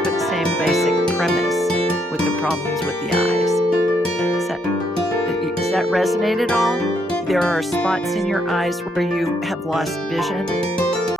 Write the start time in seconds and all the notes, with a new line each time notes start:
Already playing: G2 F4 A4 C5 D5
0.05 G4
0.13 F4
0.20 A#3 E4
0.28 F4
0.36 E4
0.43 D4 A#4
0.51 C4
0.59 E4
0.66 F3 A4 C5
0.82 A#4
0.97 G4
1.08 G4
1.28 F4 A4
1.43 D5
1.70 F3 A4
1.89 A#4 D5
2.19 G2 A#4
2.34 G4
2.50 A#4
2.65 A#3 A4
2.81 G4 A#4
3.11 F3 A4 C5
3.27 A#3
3.42 G4
3.72 F4
3.88 D5
4.05 A#4
4.19 F3
4.33 D5
4.64 G2
4.80 G4
4.97 F4
5.11 A#3 A4
5.26 A#4
5.57 F3 A4
5.88 G4
6.03 A#3 F4
6.18 F4
6.34 C5
6.49 F3 G4
6.65 D5
6.80 G2
6.96 F5
7.09 F4
7.26 D3 E5
7.41 G4 E5
7.72 A#3 F4 A4
8.03 F3
8.34 G4
8.49 F4 A#4
8.64 F4
8.80 C5
8.95 F3
9.11 D5
9.26 G2
9.42 F5
9.72 D3 E5
9.86 G4 E5
10.18 A#3 A4
10.48 F3 A4
10.63 A#4
10.78 G4 C5
10.93 F4 A4 A#4
11.08 F4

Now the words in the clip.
but same basic premise with the problems with the eyes. Does that, does that resonate at all? there are spots in your eyes where you have lost vision?